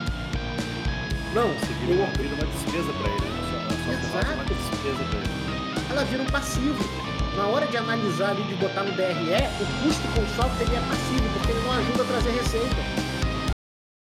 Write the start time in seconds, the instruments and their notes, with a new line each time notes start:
Already playing: lead electric guitar F5
0.06 picked electric bass A#1, overdriven electric guitar A#2 D3 F3 A#3 D4, kick, open hi-hat
0.33 picked electric bass A#1, overdriven electric guitar A#2 D3 F3 A#3 D4, lead electric guitar G5, kick
0.58 picked electric bass A#1, overdriven electric guitar A#2 D3 F3 A#3 D4, snare, open hi-hat
0.85 picked electric bass C2, overdriven electric guitar A#2 D3 F3 A#3 D4, lead electric guitar G#5, kick
1.10 picked electric bass C#2, overdriven electric guitar C#3 G#3 C#4 E4, steel-string acoustic guitar E3, kick, open hi-hat
1.36 overdriven electric guitar C#3 G#3 C#4 E4, steel-string acoustic guitar E3
1.41 lead electric guitar A#5
1.62 picked electric bass C#2, overdriven electric guitar C#3 G#3 C#4 E4, steel-string acoustic guitar E3, snare, open hi-hat
1.67 lead electric guitar G#5
1.90 overdriven electric guitar C#3 G#3 C#4 E4, steel-string acoustic guitar E3, lead electric guitar G#5
2.15 picked electric bass C#2, overdriven electric guitar C#3 G#3 C#4 E4, steel-string acoustic guitar E3, kick, open hi-hat
2.41 picked electric bass C#2, overdriven electric guitar C#3 G#3 C#4 E4, steel-string acoustic guitar E3, kick
2.67 picked electric bass C#2, overdriven electric guitar C#3 G#3 C#4 E4, lead electric guitar C#5, snare, open hi-hat
2.94 picked electric bass F#2, overdriven electric guitar C#3 G#3 C#4 E4, steel-string acoustic guitar E3
3.06 kick
3.18 picked electric bass E1, steel-string acoustic guitar E2 B2, overdriven electric guitar E3 G#3 B3 E4, lead electric guitar E5, kick, open hi-hat
3.44 steel-string acoustic guitar E2 B2, overdriven electric guitar E3 G#3 B3 E4
3.70 picked electric bass E1, steel-string acoustic guitar E2 B2, overdriven electric guitar E3 G#3 B3 E4, lead electric guitar G#5, snare, open hi-hat
3.98 steel-string acoustic guitar B2, overdriven electric guitar E3 G#3 B3 E4
4.22 picked electric bass E1, steel-string acoustic guitar E2 B2, overdriven electric guitar E3 G#3 B3 E4, kick, open hi-hat
4.47 picked electric bass E1, steel-string acoustic guitar E2 B2, overdriven electric guitar E3 G#3 B3 E4, lead electric guitar D5, kick
4.72 picked electric bass E1, steel-string acoustic guitar E2 B2, overdriven electric guitar E3 G#3 B3 E4, snare, open hi-hat
4.96 picked electric bass E2, lead electric guitar E5
5.02 steel-string acoustic guitar E2 B2, overdriven electric guitar E3 G#3 B3 E4
5.12 kick
5.21 lead electric guitar G5, open hi-hat
5.25 picked electric bass C2, overdriven electric guitar C3 G3 C4 D#4, steel-string acoustic guitar D#3, kick
5.48 lead electric guitar D#5
5.54 overdriven electric guitar C3 G3 C4 D#4, steel-string acoustic guitar D#3
5.73 lead electric guitar G5, open hi-hat
5.77 picked electric bass C2, overdriven electric guitar C3 G3 C4 D#4, steel-string acoustic guitar D#3, snare
6.04 overdriven electric guitar C3 G3 C4 D#4, steel-string acoustic guitar D#3
6.27 picked electric bass C2, overdriven electric guitar C3 G3 C4 D#4, lead electric guitar D#5, kick, open hi-hat
6.31 steel-string acoustic guitar D#3
6.54 picked electric bass C2, overdriven electric guitar C3 G3 C4 D#4, steel-string acoustic guitar D#3, kick
6.78 picked electric bass C2, overdriven electric guitar C3 G3 C4, steel-string acoustic guitar D#3, lead electric guitar C5, snare, open hi-hat
6.83 overdriven electric guitar D#4
7.00 lead electric guitar C5 D5
7.06 picked electric bass A1, overdriven electric guitar C3 G3 C4 D#4, steel-string acoustic guitar D#3
7.19 kick
7.31 overdriven electric guitar A#2 D3 F3 A#3 D4
7.56 overdriven electric guitar A#2 D3 F3 A#3 D4
7.83 overdriven electric guitar A#2 D3 F3 A#3 D4
8.09 overdriven electric guitar A#2 D3 F3 A#3 D4
8.35 overdriven electric guitar A#2 D3 F3 A#3 D4
8.61 overdriven electric guitar A#2 D3 F3 A#3 D4, lead electric guitar G5
8.87 overdriven electric guitar A#2 D3 F3 A#3 D4, lead electric guitar F5
9.13 overdriven electric guitar A#2 D3 F3 A#3 D4, lead electric guitar E5
9.38 picked electric bass F1, overdriven electric guitar F2 C3 F3 G#3 C4 F4 G#4, string section F4 G#4 C5 C6, lead electric guitar F5, kick, crash
9.64 picked electric bass F1, overdriven electric guitar F3 G#3 C4
9.89 picked electric bass C2, overdriven electric guitar F2 C3 F3 G#3 C4 F4 G#4, lead electric guitar F5, snare, open hi-hat
9.93 overdriven electric guitar C4
10.16 overdriven electric guitar F3 G#3 C4 F4 G#4, kick
10.20 overdriven electric guitar F3
10.41 picked electric bass F1, overdriven electric guitar F3 C4 F4 G#4, lead electric guitar E5, kick, open hi-hat
10.67 picked electric bass F1, overdriven electric guitar F3 G#3 C4, kick
10.92 picked electric bass F1, overdriven electric guitar C3 F3 G#3 C4, lead electric guitar D5, snare, open hi-hat
10.96 overdriven electric guitar F4 G#4
11.18 picked electric bass D2, overdriven electric guitar F3 C4 F4 G#4, lead electric guitar D5, kick
11.42 picked electric bass C2, overdriven electric guitar C3 G3 C4 D#4 G4, lead electric guitar D#5, kick, open hi-hat
11.47 overdriven electric guitar D#4, string section D#4 G4
11.70 picked electric bass C2, overdriven electric guitar G3 C4 D#4
11.82 lead electric guitar D5
11.94 picked electric bass G2, overdriven electric guitar C3 G3 C4 D#4 G4, snare, open hi-hat
12.20 overdriven electric guitar C3 G3 C4 D#4 G4, kick
12.45 picked electric bass C2, overdriven electric guitar C3 G3 C4 D#4 G4, lead electric guitar D#5, kick, open hi-hat
12.72 picked electric bass C2, overdriven electric guitar G3 C4 D#4, lead electric guitar G5, kick
12.97 picked electric bass C2, overdriven electric guitar C3 G3 C4 D#4 G4, snare, open hi-hat
13.01 overdriven electric guitar D#4
13.22 picked electric bass A1, overdriven electric guitar C3 G3 C4 D#4 G4, lead electric guitar D#5, kick
13.47 picked electric bass G1, overdriven electric guitar G2 D3 G3 B3, distorted electric guitar D4, string section B4 D5 B5, kick, open hi-hat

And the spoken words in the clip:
Não. Você vira, uma, vira uma despesa para ele, né? A, software Exato. house é uma despesa para ele. Ela vira um passivo. Na hora de analisar ali, de botar no DRE, o custo com o software ele é passivo, porque ele não ajuda a trazer receita.